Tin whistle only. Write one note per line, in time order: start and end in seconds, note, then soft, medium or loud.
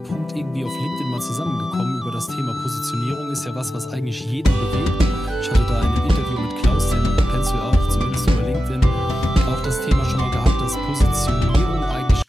0.65 1.19 B5 medium
1.18 1.75 D6 medium
1.73 2.03 E6 medium
2.02 2.28 D6 medium
2.29 3.88 E6 medium
4.48 5.03 D6 medium
5.02 5.28 E6 loud
5.29 5.57 F#6 loud
5.56 5.83 E6 loud
5.82 6.09 D6 medium
6.10 6.38 D6 loud
6.36 6.65 B5 medium
6.64 6.94 D6 medium
6.92 7.20 E6 loud
7.20 7.74 D6 medium
7.20 7.24 E6 medium
7.75 8.25 D6 medium
8.82 9.39 D6 medium
9.37 9.66 E6 medium
9.65 9.93 F#6 medium
9.91 10.19 E6 loud
10.18 10.46 D6 loud
10.46 10.74 D6 medium
10.72 11.03 B5 medium
11.02 11.29 D6 medium
11.28 11.51 E6 loud
11.49 11.58 C6 medium
11.56 11.74 D6 medium
11.73 11.91 D6 medium
11.73 11.78 E6 medium
11.90 11.95 C6 medium
11.90 12.11 D6 medium
12.11 12.22 D6 medium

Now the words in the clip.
Punkt irgendwie auf LinkedIn mal zusammengekommen. Über das Thema Positionierung ist ja was, was eigentlich jeden bewegt. Ich hatte da in einem Interview mit Klaus, den kennst du ja auch, zumindest mhm. über LinkedIn, auch das Thema schon mal gehabt, dass Positionierung eigentlich